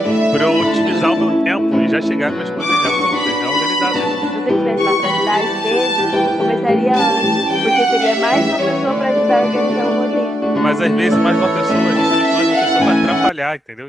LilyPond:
<<
  \new Staff \with { instrumentName = "Violin section" } { \time 4/4 \key d \major \tempo 4 = 109 e''8.~ e''32 b''32 a''4 r2 | r8 d'''8 cis'''8 b''8 b''4 a''8 r8 | r8 cis'''8 b''8 a''8 a''4 g''8 r8 | r8 a''4 g''8 fis''8 e''4 cis''8 |
d''2. r8. r32 d''32 | \key a \major cis''4 e''8 a''8 e''8 fis''8 gis''8 fis''8 | }
  \new Staff \with { instrumentName = "Melodica" } { \time 4/4 \key d \major r1 | r1 | r1 | r1 |
r1 | \key a \major a'1 | }
  \new Staff \with { instrumentName = "Nylon-string guitar" } { \time 4/4 \key d \major <a, d a d' e'>8 <d a d' e'>16 <a d' e'>16 <a, d a d' e'>16 <a d' e'>16 <d a d' e'>16 <a d' e'>16 <a, e a cis' e'>16 <a cis' e'>8 <a cis' e'>16 <a, e a cis' e'>16 <a cis' e'>16 <e a cis' e'>8 | <b, fis b d' fis'>8 <fis b d' fis'>16 <b d' fis'>16 <b, fis b d' fis'>16 <b d' fis'>16 <fis b d' fis'>16 <b d' fis'>8 <b d' fis'>8 <b d' fis'>16 <b, fis b d' fis'>16 <b d' fis'>16 <fis b d' fis'>8 | <e, b, e g b g'>8 <e g b g'>16 <e g b g'>16 <e, b, e g b g'>16 <e g b g'>16 <e g b g'>16 <e g b g'>8 <e g b g'>8 <e g b g'>16 <e, b, e g b g'>16 <e g b g'>16 <e g b g'>8 | <a, e g cis' g'>8 <e g cis' g'>16 <g cis' g'>16 <a, e g cis' g'>16 <g cis' g'>16 <e g cis' g'>16 <g cis' g'>8 <g cis' g'>8 <g cis' g'>16 <a, e g cis' g'>16 <g cis' g'>16 <e g cis' g'>8 |
<d a d' fis'>8 <d a d' fis'>16 <a d' fis'>16 <d a d' fis'>16 <a d' fis'>16 <d a d' fis'>16 <a d' fis'>8 <a d' fis'>8 <a d' fis'>16 <d a d' fis'>16 <a d' fis'>16 <d a d' fis'>8 | \key a \major <a, e b cis' e'>8 <e b cis' e'>8 <a, e b cis' e'>8 <e b cis' e'>16 <b cis' e'>8 <b cis' e'>8 <b cis' e'>16 <a, e b cis' e'>8 <e b cis' e'>16 <b cis' e'>16 | }
>>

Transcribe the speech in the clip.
pra eu otimizar o meu tempo e já chegar com as coisas já prontas, já organizadas. Se você estivesse lá para ajudar, às vezes começaria antes, porque teria mais uma pessoa para ajudar a organizar o rolê. Mas às vezes mais uma pessoa justamente mais uma pessoa pra atrapalhar, entendeu?